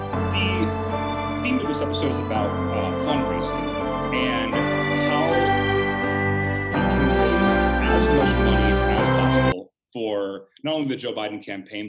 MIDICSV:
0, 0, Header, 1, 13, 480
1, 0, Start_track
1, 0, Key_signature, 1, "major"
1, 0, Tempo, 758534
1, 80, Time_signature, 3, 2, 24, 8
1, 1042, Tempo, 721154
1, 2962, Tempo, 781250
1, 3442, Tempo, 723764
1, 5362, Tempo, 766284
1, 6185, End_track
2, 0, Start_track
2, 0, Title_t, "Flute"
2, 0, Program_c, 0, 73
2, 0, Note_on_c, 0, 86, 64
2, 73, Note_off_c, 0, 86, 0
2, 85, Note_on_c, 0, 86, 67
2, 568, Note_off_c, 0, 86, 0
2, 576, Note_on_c, 0, 86, 70
2, 1502, Note_off_c, 0, 86, 0
2, 1514, Note_on_c, 0, 86, 78
2, 2460, Note_off_c, 0, 86, 0
2, 2489, Note_on_c, 0, 86, 78
2, 2790, Note_off_c, 0, 86, 0
2, 2956, Note_on_c, 0, 95, 83
2, 3414, Note_off_c, 0, 95, 0
2, 3440, Note_on_c, 0, 95, 87
2, 4393, Note_on_c, 0, 91, 97
2, 4403, Note_off_c, 0, 95, 0
2, 5358, Note_off_c, 0, 91, 0
2, 5362, Note_on_c, 0, 91, 93
2, 5839, Note_off_c, 0, 91, 0
2, 5850, Note_on_c, 0, 91, 93
2, 6185, Note_off_c, 0, 91, 0
2, 6185, End_track
3, 0, Start_track
3, 0, Title_t, "Violin section"
3, 0, Program_c, 1, 48
3, 0, Note_on_c, 1, 79, 94
3, 72, Note_on_c, 1, 81, 95
3, 76, Note_off_c, 1, 79, 0
3, 569, Note_on_c, 1, 86, 95
3, 572, Note_off_c, 1, 81, 0
3, 1038, Note_off_c, 1, 86, 0
3, 1275, Note_on_c, 1, 83, 90
3, 1500, Note_off_c, 1, 83, 0
3, 1514, Note_on_c, 1, 84, 93
3, 2237, Note_off_c, 1, 84, 0
3, 2243, Note_on_c, 1, 86, 98
3, 2484, Note_off_c, 1, 86, 0
3, 2487, Note_on_c, 1, 84, 109
3, 2957, Note_on_c, 1, 86, 115
3, 2964, Note_off_c, 1, 84, 0
3, 3429, Note_off_c, 1, 86, 0
3, 3442, Note_on_c, 1, 91, 106
3, 3919, Note_off_c, 1, 91, 0
3, 4375, Note_on_c, 1, 79, 127
3, 5084, Note_off_c, 1, 79, 0
3, 5110, Note_on_c, 1, 81, 118
3, 5352, Note_on_c, 1, 79, 127
3, 5358, Note_off_c, 1, 81, 0
3, 5837, Note_on_c, 1, 84, 127
3, 5844, Note_off_c, 1, 79, 0
3, 6185, Note_off_c, 1, 84, 0
3, 6185, End_track
4, 0, Start_track
4, 0, Title_t, "Trumpet section"
4, 0, Program_c, 2, 61
4, 0, Note_on_c, 2, 67, 71
4, 78, Note_on_c, 2, 69, 84
4, 82, Note_off_c, 2, 67, 0
4, 574, Note_on_c, 2, 74, 81
4, 575, Note_off_c, 2, 69, 0
4, 1041, Note_off_c, 2, 74, 0
4, 1281, Note_on_c, 2, 71, 75
4, 1503, Note_off_c, 2, 71, 0
4, 1517, Note_on_c, 2, 72, 74
4, 2224, Note_off_c, 2, 72, 0
4, 2239, Note_on_c, 2, 74, 90
4, 2477, Note_off_c, 2, 74, 0
4, 2481, Note_on_c, 2, 72, 84
4, 2951, Note_off_c, 2, 72, 0
4, 2959, Note_on_c, 2, 74, 102
4, 3440, Note_off_c, 2, 74, 0
4, 3443, Note_on_c, 2, 79, 93
4, 3910, Note_off_c, 2, 79, 0
4, 4385, Note_on_c, 2, 67, 116
4, 5089, Note_off_c, 2, 67, 0
4, 5113, Note_on_c, 2, 69, 107
4, 5356, Note_on_c, 2, 67, 98
4, 5359, Note_off_c, 2, 69, 0
4, 5842, Note_on_c, 2, 72, 127
4, 5846, Note_off_c, 2, 67, 0
4, 6185, Note_off_c, 2, 72, 0
4, 6185, End_track
5, 0, Start_track
5, 0, Title_t, "Violin section"
5, 0, Program_c, 3, 48
5, 0, Note_on_c, 3, 67, 78
5, 86, Note_off_c, 3, 67, 0
5, 94, Note_on_c, 3, 69, 81
5, 573, Note_off_c, 3, 69, 0
5, 585, Note_on_c, 3, 74, 76
5, 1046, Note_off_c, 3, 74, 0
5, 1293, Note_on_c, 3, 71, 70
5, 1510, Note_off_c, 3, 71, 0
5, 1527, Note_on_c, 3, 72, 79
5, 2244, Note_off_c, 3, 72, 0
5, 2248, Note_on_c, 3, 74, 84
5, 2486, Note_off_c, 3, 74, 0
5, 2496, Note_on_c, 3, 72, 88
5, 2968, Note_off_c, 3, 72, 0
5, 2970, Note_on_c, 3, 74, 100
5, 3436, Note_off_c, 3, 74, 0
5, 3449, Note_on_c, 3, 79, 97
5, 3923, Note_off_c, 3, 79, 0
5, 4384, Note_on_c, 3, 67, 111
5, 5088, Note_off_c, 3, 67, 0
5, 5125, Note_on_c, 3, 69, 106
5, 5357, Note_on_c, 3, 67, 110
5, 5365, Note_off_c, 3, 69, 0
5, 5845, Note_on_c, 3, 72, 121
5, 5846, Note_off_c, 3, 67, 0
5, 6185, Note_off_c, 3, 72, 0
5, 6185, End_track
6, 0, Start_track
6, 0, Title_t, "Grand piano"
6, 0, Program_c, 4, 0
6, 0, Control_c, 4, 64, 127
6, 0, Note_on_c, 4, 59, 57
6, 0, Note_on_c, 4, 62, 62
6, 0, Note_on_c, 4, 67, 65
6, 81, Note_on_c, 4, 30, 71
6, 83, Note_on_c, 4, 42, 80
6, 93, Control_c, 4, 64, 0
6, 96, Note_off_c, 4, 59, 0
6, 96, Note_off_c, 4, 62, 0
6, 97, Note_off_c, 4, 67, 0
6, 184, Control_c, 4, 64, 127
6, 576, Note_on_c, 4, 57, 66
6, 576, Note_on_c, 4, 62, 64
6, 577, Note_on_c, 4, 69, 70
6, 1017, Note_off_c, 4, 57, 0
6, 1017, Note_off_c, 4, 62, 0
6, 1017, Note_off_c, 4, 69, 0
6, 1041, Note_on_c, 4, 57, 66
6, 1042, Note_on_c, 4, 62, 60
6, 1046, Note_on_c, 4, 69, 70
6, 1494, Note_off_c, 4, 57, 0
6, 1494, Note_off_c, 4, 62, 0
6, 1495, Note_off_c, 4, 30, 0
6, 1496, Note_off_c, 4, 42, 0
6, 1496, Note_off_c, 4, 69, 0
6, 1510, Note_on_c, 4, 30, 75
6, 1514, Note_on_c, 4, 42, 81
6, 1532, Control_c, 4, 64, 0
6, 1632, Control_c, 4, 64, 127
6, 1991, Note_on_c, 4, 57, 67
6, 1995, Note_on_c, 4, 62, 69
6, 1998, Note_on_c, 4, 69, 80
6, 2452, Note_off_c, 4, 57, 0
6, 2454, Note_off_c, 4, 62, 0
6, 2455, Note_off_c, 4, 69, 0
6, 2477, Note_on_c, 4, 57, 65
6, 2478, Note_on_c, 4, 69, 74
6, 2481, Note_on_c, 4, 62, 68
6, 2929, Note_off_c, 4, 30, 0
6, 2931, Note_off_c, 4, 42, 0
6, 2932, Note_off_c, 4, 57, 0
6, 2933, Note_off_c, 4, 69, 0
6, 2934, Note_off_c, 4, 62, 0
6, 2959, Note_on_c, 4, 31, 80
6, 2959, Note_on_c, 4, 43, 95
6, 2974, Control_c, 4, 64, 0
6, 3069, Control_c, 4, 64, 127
6, 3436, Note_on_c, 4, 59, 81
6, 3441, Note_on_c, 4, 62, 80
6, 3445, Note_on_c, 4, 67, 91
6, 3889, Note_off_c, 4, 59, 0
6, 3892, Note_off_c, 4, 62, 0
6, 3894, Note_off_c, 4, 67, 0
6, 3914, Note_on_c, 4, 59, 80
6, 3916, Note_on_c, 4, 62, 77
6, 3922, Note_on_c, 4, 67, 88
6, 4359, Note_off_c, 4, 59, 0
6, 4360, Note_off_c, 4, 31, 0
6, 4360, Note_off_c, 4, 62, 0
6, 4361, Note_off_c, 4, 43, 0
6, 4363, Note_off_c, 4, 67, 0
6, 4386, Note_on_c, 4, 35, 99
6, 4386, Note_on_c, 4, 47, 95
6, 4401, Control_c, 4, 64, 0
6, 4513, Control_c, 4, 64, 127
6, 4868, Note_on_c, 4, 62, 89
6, 4870, Note_on_c, 4, 65, 84
6, 4872, Note_on_c, 4, 67, 93
6, 5333, Note_off_c, 4, 62, 0
6, 5334, Note_off_c, 4, 65, 0
6, 5335, Note_off_c, 4, 67, 0
6, 5356, Note_on_c, 4, 62, 81
6, 5358, Note_on_c, 4, 65, 81
6, 5361, Note_on_c, 4, 67, 93
6, 5820, Note_off_c, 4, 62, 0
6, 5821, Note_off_c, 4, 65, 0
6, 5822, Note_off_c, 4, 35, 0
6, 5822, Note_off_c, 4, 47, 0
6, 5823, Note_off_c, 4, 67, 0
6, 5843, Note_on_c, 4, 36, 104
6, 5844, Note_on_c, 4, 48, 92
6, 5861, Control_c, 4, 64, 0
6, 5956, Control_c, 4, 64, 127
6, 6185, Note_off_c, 4, 36, 0
6, 6185, Note_off_c, 4, 48, 0
6, 6185, End_track
7, 0, Start_track
7, 0, Title_t, "Viola section"
7, 0, Program_c, 5, 48
7, 0, Note_on_c, 5, 59, 59
7, 0, Note_on_c, 5, 62, 57
7, 68, Note_off_c, 5, 62, 0
7, 73, Note_off_c, 5, 59, 0
7, 76, Note_on_c, 5, 62, 59
7, 77, Note_on_c, 5, 57, 59
7, 314, Note_off_c, 5, 57, 0
7, 315, Note_off_c, 5, 62, 0
7, 322, Note_on_c, 5, 57, 65
7, 323, Note_on_c, 5, 62, 61
7, 796, Note_off_c, 5, 57, 0
7, 796, Note_off_c, 5, 62, 0
7, 803, Note_on_c, 5, 62, 64
7, 804, Note_on_c, 5, 57, 64
7, 1260, Note_off_c, 5, 57, 0
7, 1262, Note_off_c, 5, 62, 0
7, 1268, Note_on_c, 5, 57, 66
7, 1270, Note_on_c, 5, 62, 62
7, 1509, Note_off_c, 5, 57, 0
7, 1510, Note_off_c, 5, 62, 0
7, 1747, Note_on_c, 5, 57, 66
7, 1748, Note_on_c, 5, 62, 67
7, 2224, Note_off_c, 5, 57, 0
7, 2225, Note_off_c, 5, 62, 0
7, 2233, Note_on_c, 5, 62, 71
7, 2234, Note_on_c, 5, 57, 70
7, 2705, Note_off_c, 5, 57, 0
7, 2707, Note_off_c, 5, 62, 0
7, 2713, Note_on_c, 5, 57, 73
7, 2715, Note_on_c, 5, 62, 73
7, 2945, Note_off_c, 5, 62, 0
7, 2952, Note_off_c, 5, 57, 0
7, 2953, Note_on_c, 5, 62, 72
7, 2954, Note_on_c, 5, 59, 73
7, 3185, Note_off_c, 5, 59, 0
7, 3186, Note_off_c, 5, 62, 0
7, 3193, Note_on_c, 5, 59, 77
7, 3193, Note_on_c, 5, 62, 76
7, 3673, Note_off_c, 5, 59, 0
7, 3673, Note_off_c, 5, 62, 0
7, 3680, Note_on_c, 5, 62, 79
7, 3682, Note_on_c, 5, 59, 79
7, 4139, Note_off_c, 5, 62, 0
7, 4140, Note_off_c, 5, 59, 0
7, 4147, Note_on_c, 5, 59, 80
7, 4149, Note_on_c, 5, 62, 81
7, 4382, Note_off_c, 5, 59, 0
7, 4382, Note_off_c, 5, 62, 0
7, 4621, Note_on_c, 5, 65, 86
7, 4622, Note_on_c, 5, 55, 79
7, 5103, Note_off_c, 5, 55, 0
7, 5103, Note_off_c, 5, 65, 0
7, 5115, Note_on_c, 5, 65, 82
7, 5116, Note_on_c, 5, 55, 86
7, 5587, Note_off_c, 5, 55, 0
7, 5588, Note_off_c, 5, 65, 0
7, 5594, Note_on_c, 5, 55, 82
7, 5596, Note_on_c, 5, 65, 84
7, 5833, Note_off_c, 5, 55, 0
7, 5840, Note_off_c, 5, 65, 0
7, 5841, Note_on_c, 5, 55, 83
7, 5841, Note_on_c, 5, 64, 85
7, 6075, Note_off_c, 5, 55, 0
7, 6075, Note_off_c, 5, 64, 0
7, 6082, Note_on_c, 5, 55, 85
7, 6082, Note_on_c, 5, 64, 82
7, 6185, Note_off_c, 5, 55, 0
7, 6185, Note_off_c, 5, 64, 0
7, 6185, End_track
8, 0, Start_track
8, 0, Title_t, "Cello section"
8, 0, Program_c, 6, 48
8, 0, Note_on_c, 6, 55, 76
8, 81, Note_off_c, 6, 55, 0
8, 84, Note_on_c, 6, 57, 78
8, 571, Note_on_c, 6, 62, 85
8, 578, Note_off_c, 6, 57, 0
8, 1039, Note_off_c, 6, 62, 0
8, 1277, Note_on_c, 6, 59, 82
8, 1501, Note_off_c, 6, 59, 0
8, 1519, Note_on_c, 6, 60, 77
8, 2238, Note_on_c, 6, 62, 89
8, 2240, Note_off_c, 6, 60, 0
8, 2481, Note_off_c, 6, 62, 0
8, 2487, Note_on_c, 6, 60, 83
8, 2964, Note_off_c, 6, 60, 0
8, 2965, Note_on_c, 6, 62, 96
8, 3433, Note_off_c, 6, 62, 0
8, 3444, Note_on_c, 6, 67, 101
8, 3920, Note_off_c, 6, 67, 0
8, 4382, Note_on_c, 6, 55, 112
8, 5088, Note_off_c, 6, 55, 0
8, 5119, Note_on_c, 6, 57, 111
8, 5360, Note_on_c, 6, 55, 100
8, 5363, Note_off_c, 6, 57, 0
8, 5845, Note_on_c, 6, 60, 122
8, 5848, Note_off_c, 6, 55, 0
8, 6185, Note_off_c, 6, 60, 0
8, 6185, End_track
9, 0, Start_track
9, 0, Title_t, "French horn section"
9, 0, Program_c, 7, 60
9, 0, Note_on_c, 7, 55, 83
9, 82, Note_off_c, 7, 55, 0
9, 89, Note_on_c, 7, 57, 82
9, 580, Note_off_c, 7, 57, 0
9, 585, Note_on_c, 7, 62, 81
9, 1046, Note_off_c, 7, 62, 0
9, 1290, Note_on_c, 7, 59, 76
9, 1508, Note_off_c, 7, 59, 0
9, 1531, Note_on_c, 7, 60, 76
9, 2245, Note_on_c, 7, 62, 90
9, 2246, Note_off_c, 7, 60, 0
9, 2484, Note_off_c, 7, 62, 0
9, 2496, Note_on_c, 7, 60, 92
9, 2957, Note_on_c, 7, 62, 100
9, 2968, Note_off_c, 7, 60, 0
9, 3430, Note_off_c, 7, 62, 0
9, 3437, Note_on_c, 7, 67, 103
9, 3916, Note_off_c, 7, 67, 0
9, 4380, Note_on_c, 7, 55, 116
9, 5086, Note_off_c, 7, 55, 0
9, 5114, Note_on_c, 7, 57, 110
9, 5355, Note_off_c, 7, 57, 0
9, 5361, Note_on_c, 7, 55, 114
9, 5848, Note_off_c, 7, 55, 0
9, 5854, Note_on_c, 7, 60, 119
9, 6185, Note_off_c, 7, 60, 0
9, 6185, End_track
10, 0, Start_track
10, 0, Title_t, "Bassoon"
10, 0, Program_c, 8, 70
10, 0, Note_on_c, 8, 59, 73
10, 84, Note_on_c, 8, 57, 70
10, 93, Note_off_c, 8, 59, 0
10, 578, Note_off_c, 8, 57, 0
10, 584, Note_on_c, 8, 57, 73
10, 1506, Note_off_c, 8, 57, 0
10, 1520, Note_on_c, 8, 57, 73
10, 2463, Note_off_c, 8, 57, 0
10, 2484, Note_on_c, 8, 57, 79
10, 2788, Note_off_c, 8, 57, 0
10, 2963, Note_on_c, 8, 55, 79
10, 3417, Note_off_c, 8, 55, 0
10, 3445, Note_on_c, 8, 55, 95
10, 4371, Note_off_c, 8, 55, 0
10, 4382, Note_on_c, 8, 53, 94
10, 5339, Note_off_c, 8, 53, 0
10, 5361, Note_on_c, 8, 53, 97
10, 5852, Note_on_c, 8, 52, 99
10, 5862, Note_off_c, 8, 53, 0
10, 6185, Note_off_c, 8, 52, 0
10, 6185, End_track
11, 0, Start_track
11, 0, Title_t, "Trombone section"
11, 0, Program_c, 10, 61
11, 82, Note_on_c, 10, 50, 68
11, 83, Note_on_c, 10, 57, 69
11, 259, Note_off_c, 10, 50, 0
11, 260, Note_off_c, 10, 57, 0
11, 1512, Note_on_c, 10, 50, 74
11, 1519, Note_on_c, 10, 57, 76
11, 1685, Note_off_c, 10, 50, 0
11, 1688, Note_off_c, 10, 57, 0
11, 2958, Note_on_c, 10, 59, 85
11, 2965, Note_on_c, 10, 50, 81
11, 3130, Note_off_c, 10, 59, 0
11, 3134, Note_off_c, 10, 50, 0
11, 4382, Note_on_c, 10, 53, 90
11, 4386, Note_on_c, 10, 55, 91
11, 4556, Note_off_c, 10, 53, 0
11, 4558, Note_off_c, 10, 55, 0
11, 5850, Note_on_c, 10, 52, 97
11, 5851, Note_on_c, 10, 55, 96
11, 6019, Note_off_c, 10, 52, 0
11, 6020, Note_off_c, 10, 55, 0
11, 6185, End_track
12, 0, Start_track
12, 0, Title_t, "Timpani"
12, 0, Program_c, 11, 47
12, 5846, Note_on_c, 11, 48, 101
12, 6185, Note_off_c, 11, 48, 0
12, 6185, End_track
13, 0, Start_track
13, 0, Title_t, "Double bass section"
13, 0, Program_c, 12, 48
13, 79, Note_on_c, 12, 30, 75
13, 517, Note_off_c, 12, 30, 0
13, 577, Note_on_c, 12, 30, 81
13, 988, Note_off_c, 12, 30, 0
13, 1041, Note_on_c, 12, 30, 74
13, 1464, Note_off_c, 12, 30, 0
13, 1515, Note_on_c, 12, 30, 77
13, 1939, Note_off_c, 12, 30, 0
13, 2004, Note_on_c, 12, 30, 91
13, 2428, Note_off_c, 12, 30, 0
13, 2481, Note_on_c, 12, 30, 87
13, 2904, Note_off_c, 12, 30, 0
13, 2962, Note_on_c, 12, 31, 91
13, 3385, Note_off_c, 12, 31, 0
13, 3443, Note_on_c, 12, 31, 93
13, 3865, Note_off_c, 12, 31, 0
13, 3917, Note_on_c, 12, 31, 95
13, 4331, Note_off_c, 12, 31, 0
13, 4388, Note_on_c, 12, 35, 105
13, 4815, Note_off_c, 12, 35, 0
13, 4869, Note_on_c, 12, 35, 103
13, 5302, Note_off_c, 12, 35, 0
13, 5359, Note_on_c, 12, 35, 107
13, 5790, Note_off_c, 12, 35, 0
13, 5844, Note_on_c, 12, 36, 105
13, 6185, Note_off_c, 12, 36, 0
13, 6185, End_track
0, 0, End_of_file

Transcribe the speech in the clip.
the theme of this episode is about uh, fundraising and how we can raise as much money as possible for not only the Joe Biden campaign,